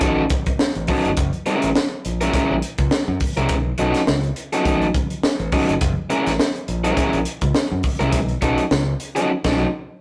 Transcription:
0.01 fingered electric bass A1, overdriven electric guitar F#3 C#4 D#4 A4, kick, closed hi-hat
0.30 kick, closed hi-hat
0.46 kick, closed hi-hat
0.59 muted fingered electric bass stroke, snare
0.75 fingered electric bass A1, closed hi-hat
0.87 overdriven electric guitar F#3 C#4 D#4 A4, kick, open hi-hat
1.05 fingered electric bass G1, closed hi-hat
1.17 fingered electric bass F#1, kick, closed hi-hat
1.33 closed hi-hat
1.46 overdriven electric guitar G#3 C#4 E4 A#4, closed hi-hat
1.62 fingered electric bass A1, closed hi-hat
1.75 snare
2.05 fingered electric bass A#1, closed hi-hat
2.21 overdriven electric guitar G#3 C#4 E4 A#4, closed hi-hat
2.33 overdriven electric guitar G#3 C#4 E4 A#4, kick, closed hi-hat
2.51 fingered electric bass A#1
2.62 closed hi-hat
2.78 fingered electric bass C#2, kick, closed hi-hat
2.91 snare
3.08 fingered electric bass F#2
3.20 kick, open hi-hat
3.37 fingered electric bass C2, overdriven electric guitar G#3 C#4 E4 A#4, closed hi-hat
3.49 fingered electric bass B1, kick, closed hi-hat
3.78 fingered electric bass B1, overdriven electric guitar F#3 C#4 D#4 A4, closed hi-hat
3.94 snare, closed hi-hat
4.07 fingered electric bass C#2, snare
4.24 closed hi-hat
4.36 closed hi-hat
4.53 overdriven electric guitar F#3 C#4 D#4 A4, closed hi-hat
4.65 fingered electric bass A1, overdriven electric guitar F#3 C#4 D#4 A4, kick, closed hi-hat
4.82 closed hi-hat
4.94 kick, closed hi-hat
5.10 closed hi-hat
5.23 muted fingered electric bass stroke, snare
5.39 fingered electric bass A1, closed hi-hat
5.52 overdriven electric guitar F#3 C#4 D#4 A4, kick, open hi-hat
5.69 fingered electric bass G1, closed hi-hat
5.81 fingered electric bass F#1, kick, closed hi-hat
6.10 overdriven electric guitar G#3 C#4 E4 A#4, closed hi-hat
6.26 fingered electric bass A1, snare, closed hi-hat
6.39 snare
6.55 closed hi-hat
6.68 fingered electric bass A#1, closed hi-hat
6.84 overdriven electric guitar G#3 C#4 E4 A#4, closed hi-hat
6.97 overdriven electric guitar G#3 C#4 E4 A#4, kick, closed hi-hat
7.13 fingered electric bass A#1, closed hi-hat
7.25 closed hi-hat
7.41 fingered electric bass C#2, kick, closed hi-hat
7.55 snare
7.71 fingered electric bass F#2
7.83 kick, open hi-hat
7.99 fingered electric bass C2, overdriven electric guitar G#3 C#4 E4 A#4, closed hi-hat
8.12 fingered electric bass B1, kick, closed hi-hat
8.29 closed hi-hat
8.41 fingered electric bass B1, overdriven electric guitar F#3 C#4 D#4 A4, kick, closed hi-hat
8.58 closed hi-hat
8.71 fingered electric bass C#2, snare
9.00 closed hi-hat
9.15 overdriven electric guitar F#3 C#4 D#4 A4, closed hi-hat
9.44 fingered electric bass B1, overdriven electric guitar F#3 C#4 D#4 A4, kick, snare, crash

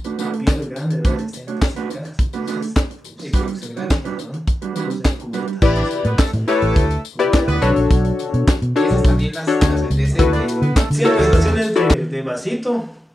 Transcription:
0.04 clean electric guitar A3 D4 F#4 B4, closed hi-hat, tambourine
0.19 clean electric guitar A3 D4 F#4 B4, closed hi-hat, tambourine
0.33 muted clean electric guitar stroke, closed hi-hat
0.47 muted clean electric guitar stroke, kick, snare, clap, tambourine
0.62 muted clean electric guitar stroke, closed hi-hat
0.76 closed hi-hat, tambourine
0.90 muted clean electric guitar stroke, closed hi-hat
1.04 clean electric guitar A3 D4 F#4 B4, kick, closed hi-hat, tambourine
1.19 muted clean electric guitar stroke, closed hi-hat
1.33 muted clean electric guitar stroke, closed hi-hat, tambourine
1.47 clean electric guitar A3 D4 F#4 C#5, closed hi-hat
1.62 muted clean electric guitar stroke, kick, snare, clap, tambourine
1.76 clean electric guitar A3 D4 F#4 B4, closed hi-hat
1.90 muted clean electric guitar stroke, closed hi-hat, tambourine
2.05 muted clean electric guitar stroke, closed hi-hat
2.19 muted clean electric guitar stroke, kick, closed hi-hat, tambourine
2.33 clean electric guitar A3 D4 F#4 B4, closed hi-hat, tambourine
2.47 clean electric guitar A3 D4 F#4 B4, closed hi-hat, tambourine
2.62 muted clean electric guitar stroke, closed hi-hat
2.76 kick, snare, clap, tambourine
2.90 muted clean electric guitar stroke, closed hi-hat
3.04 closed hi-hat, tambourine
3.19 muted clean electric guitar stroke, closed hi-hat
3.33 clean electric guitar G3 D4 F#4 B4, kick, closed hi-hat, tambourine
3.48 muted clean electric guitar stroke, closed hi-hat
3.62 muted clean electric guitar stroke, closed hi-hat, tambourine
3.76 clean electric guitar G3 D4 F#4 C#5, closed hi-hat
3.90 kick, snare, clap, tambourine
4.05 clean electric guitar G3 D4 F#4 B4, closed hi-hat
4.19 muted clean electric guitar stroke, closed hi-hat, tambourine
4.34 muted clean electric guitar stroke, closed hi-hat
4.47 muted clean electric guitar stroke, kick, closed hi-hat, tambourine
4.62 clean electric guitar G3 D4 F#4 B4, closed hi-hat
4.76 clean electric guitar G3 D4 F#4 B4, closed hi-hat, tambourine
4.90 muted clean electric guitar stroke, closed hi-hat, tambourine
5.04 muted clean electric guitar stroke, kick, snare, clap, tambourine
5.19 muted clean electric guitar stroke, closed hi-hat
5.33 clean electric guitar G3 D4 F#4 B4, closed hi-hat, tambourine
5.47 muted clean electric guitar stroke, closed hi-hat
5.62 fingered electric bass A1, analog polysynth E4 G4 B4 D5, kick, crash, tambourine
5.76 horn section D4 D5, closed hi-hat
5.91 closed hi-hat, tambourine
6.04 fingered electric bass A2, horn section B3 B4, closed hi-hat
6.19 horn section A3 A4, kick, snare, clap, tambourine
6.33 fingered electric bass A2, closed hi-hat
6.48 horn section A3 A4, analog polysynth E4 G4 B4 C#5, closed hi-hat, tambourine
6.62 fingered electric bass A1, closed hi-hat
6.76 fingered electric bass D2, kick, closed hi-hat, tambourine
6.90 closed hi-hat, tambourine
7.05 closed hi-hat, tambourine
7.19 analog polysynth E4 G4 B4 D5, closed hi-hat
7.34 kick, snare, clap, tambourine
7.48 fingered electric bass D2, horn section B3 B4, closed hi-hat
7.62 fingered electric bass B1, analog polysynth D4 F#4 A4 C#5, closed hi-hat, tambourine
7.76 fingered electric bass A#1, closed hi-hat
7.90 fingered electric bass B1, kick, closed hi-hat, tambourine
8.05 closed hi-hat
8.19 closed hi-hat, tambourine
8.34 fingered electric bass B2, closed hi-hat
8.48 kick, snare, clap, tambourine
8.62 fingered electric bass B2, closed hi-hat
8.76 analog polysynth D4 F#4 A4 C#5, closed hi-hat, tambourine
8.90 fingered electric bass B1, closed hi-hat, tambourine
9.04 fingered electric bass B1, kick, closed hi-hat, tambourine
9.19 closed hi-hat
9.33 closed hi-hat, tambourine
9.47 analog polysynth D4 F#4 A4 C#5, closed hi-hat
9.62 fingered electric bass D2, kick, snare, clap, tambourine
9.76 closed hi-hat
9.90 fingered electric bass C#2, closed hi-hat, tambourine
10.05 closed hi-hat
10.19 fingered electric bass D2, analog polysynth E4 F#4 A4 B4, kick, closed hi-hat, tambourine
10.33 horn section D4 D5, closed hi-hat
10.48 closed hi-hat, tambourine
10.62 fingered electric bass D3, horn section B3 B4, closed hi-hat
10.76 horn section A3 A4, kick, snare, clap, tambourine
10.90 fingered electric bass D3, closed hi-hat
11.04 horn section A3 A4, analog polysynth E4 F#4 A4 C#5, closed hi-hat, tambourine
11.19 fingered electric bass D2, closed hi-hat, tambourine
11.33 fingered electric bass E2, kick, closed hi-hat, tambourine
11.47 closed hi-hat, tambourine
11.62 closed hi-hat, tambourine
11.76 analog polysynth E4 F#4 A4 D5, closed hi-hat
11.90 kick, snare, clap, tambourine

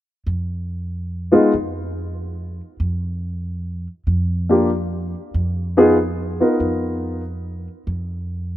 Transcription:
0.27 upright bass F2
1.32 grand piano G#3 B3 D#4 F4
1.53 upright bass F2
2.80 upright bass F2
4.07 upright bass F2
4.49 grand piano A#3 D4 F4 G4
5.34 upright bass F2
5.77 grand piano B3 D#4 F4 G#4
6.41 grand piano B3 D#4 F4 A#4
6.60 upright bass F2
7.87 upright bass F2

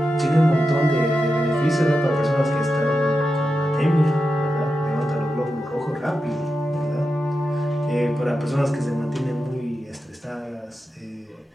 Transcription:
Already playing: bass clarinet D3, tenor saxophone F4, clarinet A4
0.00 soprano saxophone F5
0.52 soprano saxophone E5
1.54 soprano saxophone D5
2.08 tenor saxophone C#4, clarinet A4, soprano saxophone C#5
3.21 soprano saxophone A4
3.82 tenor saxophone C#4, soprano saxophone G4, clarinet A4
5.99 bass clarinet D3, tenor saxophone D4, soprano saxophone D4, clarinet F4

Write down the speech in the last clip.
tiene un montón de, de beneficios ¿verdad? para personas que están con anemia, ¿verdad? Levanta los glóbulos rojos rápido, ¿verdad? Eh, para personas que se mantienen muy estresadas, eh,